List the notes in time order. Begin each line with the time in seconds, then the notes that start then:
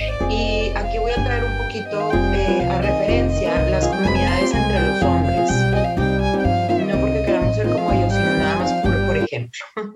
Already playing: G#1 C4 D#4 G#4
0.11 D5
0.20 F1 C4 F4 G#4
0.36 D#5
0.61 D5
0.73 D#5
0.85 F5
1.10 G#5
1.16 G1 B3 D4 G4 G#5
1.28 G5
1.88 D#3 D#5
2.00 F5
2.11 F1 G3 C4 F4 G#4 G5
2.35 G#5
2.47 C4 F4 B4
2.59 C2 F3 F5
2.81 D#3 C4 F4 G#4 D#5
3.08 F1 C4 F4 G4
3.31 D#3 D#5
3.42 D3 C4 F4 B4
3.47 D#3
3.56 C2
3.82 C4 F4 G#4 F5
3.92 G3 G5
4.04 F1 G#3 C4 F4 B4 G#5 B5
4.15 G#3 G#5
4.28 C4 C6
4.40 C4 F4 G4
4.53 C2 G#3 G#5
4.77 G3 C4 F4 G#4 G5
5.01 F1 F3 C4 F4 G#4 F5
5.24 F3 F5
5.36 C4 F4 G#4
5.47 B1 G3 G5
5.72 C4 F4 G#4 D#5
5.84 F3 F5
5.97 C2 G3 C4 D#4 G4 G5
6.21 G#5
6.33 C4 D#4 G4
6.40 G5
6.45 G2 F3 F5
6.68 D#3 C4 D#4 F4 D#5
6.93 C2 C4 D#4 G4
7.27 C4 D#4 F4
7.42 A1
7.64 D#3 C4 D#4 F4 D#5
7.77 F3 F5
7.88 G#1 C4 D#4 G#4
8.10 G3 G5
8.24 C4 D#4 F4
8.37 F#1
8.50 G#5
8.59 F3 C4 D#4 G#4 F5
8.83 G1 G3 B3 D4 G4 G5
8.89 F3
8.97 G3
9.20 B3 D4 F4